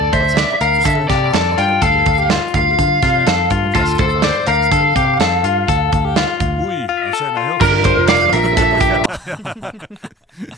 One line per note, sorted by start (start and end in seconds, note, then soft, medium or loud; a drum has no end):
0.00 0.13 A4 medium
0.00 0.12 D5 medium
0.13 0.44 D2 medium
0.13 0.37 C5 medium
0.13 0.58 E5 medium
0.13 kick medium
0.13 closed hi-hat medium
0.37 0.61 D5 medium
0.37 snare loud
0.37 closed hi-hat medium
0.61 0.82 D2 medium
0.61 0.85 A#4 medium
0.61 0.85 F5 medium
0.61 closed hi-hat medium
0.85 1.06 D3 medium
0.85 1.09 A4 medium
0.85 0.92 E5 medium
0.85 kick medium
0.85 closed hi-hat medium
1.08 1.30 C3 medium
1.08 1.33 G4 medium
1.08 1.59 D5 medium
1.08 kick medium
1.08 snare soft
1.08 closed hi-hat medium
1.33 1.54 F2 medium
1.33 1.58 A4 medium
1.33 snare loud
1.33 closed hi-hat medium
1.58 1.78 G2 medium
1.58 1.82 F4 medium
1.58 1.81 G5 medium
1.58 closed hi-hat medium
1.82 2.02 D2 loud
1.82 2.18 A4 loud
1.82 2.27 F5 medium
1.82 kick loud
1.82 closed hi-hat medium
2.06 2.37 D2 medium
2.06 kick medium
2.06 closed hi-hat medium
2.18 2.30 G4 medium
2.30 2.99 F4 medium
2.30 snare loud
2.30 closed hi-hat medium
2.54 2.75 D2 medium
2.54 3.47 F5 loud
2.54 kick medium
2.54 closed hi-hat medium
2.79 2.99 D3 medium
2.79 kick medium
2.79 closed hi-hat medium
3.02 3.23 C3 medium
3.02 3.27 F4 medium
3.02 kick medium
3.02 snare soft
3.02 closed hi-hat medium
3.27 3.47 F2 medium
3.27 3.51 A4 medium
3.27 snare loud
3.27 closed hi-hat medium
3.50 3.71 G2 medium
3.50 3.75 F4 medium
3.50 kick medium
3.50 closed hi-hat medium
3.75 3.95 D2 loud
3.75 3.97 F4 medium
3.75 3.99 A4 medium
3.75 kick medium
3.75 closed hi-hat medium
3.98 4.30 D2 loud
3.98 4.22 A4 medium
3.98 4.23 C5 medium
3.98 kick medium
3.98 closed hi-hat medium
4.22 4.46 C5 medium
4.22 4.47 D5 medium
4.22 snare loud
4.22 closed hi-hat medium
4.46 4.68 D2 medium
4.46 4.72 A#4 medium
4.46 7.08 F5 medium
4.46 closed hi-hat medium
4.72 4.92 D3 medium
4.72 4.96 A4 medium
4.72 kick medium
4.72 closed hi-hat medium
4.96 5.16 C3 medium
4.96 5.20 G4 medium
4.96 kick medium
4.96 closed hi-hat medium
5.19 5.40 F2 medium
5.19 5.44 A4 medium
5.19 snare loud
5.19 closed hi-hat medium
5.43 5.64 G2 medium
5.43 5.68 F4 medium
5.43 closed hi-hat medium
5.68 5.89 D2 medium
5.68 6.05 A4 medium
5.68 kick medium
5.68 closed hi-hat medium
5.92 6.23 D2 medium
5.92 kick medium
5.92 closed hi-hat medium
6.05 6.17 G4 medium
6.16 6.85 F4 medium
6.16 snare loud
6.16 closed hi-hat medium
6.40 6.61 D2 medium
6.40 kick medium
6.40 closed hi-hat medium
6.89 7.13 F4 medium
7.13 7.37 A4 medium
7.37 7.61 F4 medium
7.61 7.91 G1 loud
7.61 7.97 G3 medium
7.61 7.97 D4 medium
7.61 7.96 F4 medium
7.61 8.06 A#4 medium
7.61 7.85 A#4 medium
7.61 7.95 A#4 medium
7.61 kick loud
7.61 crash loud
7.84 8.09 C5 medium
7.84 kick medium
7.84 clap medium
7.84 closed hi-hat medium
7.96 8.27 F1 medium
7.96 8.32 D4 soft
7.96 8.33 F4 soft
7.96 8.33 A#4 medium
8.08 8.33 D5 medium
8.08 8.33 F5 loud
8.08 snare loud
8.08 clap medium
8.08 closed hi-hat medium
8.32 9.06 A#1 medium
8.32 8.55 G3 medium
8.32 8.56 D4 medium
8.32 8.56 F4 medium
8.32 8.57 A#4 medium
8.32 9.06 E5 loud
8.32 closed hi-hat medium
8.56 9.03 G3 medium
8.56 9.03 D4 medium
8.56 9.04 F4 medium
8.56 8.80 A4 medium
8.56 9.05 A#4 medium
8.56 kick loud
8.56 closed hi-hat medium
8.80 9.04 G4 medium
8.80 kick medium
8.80 closed hi-hat medium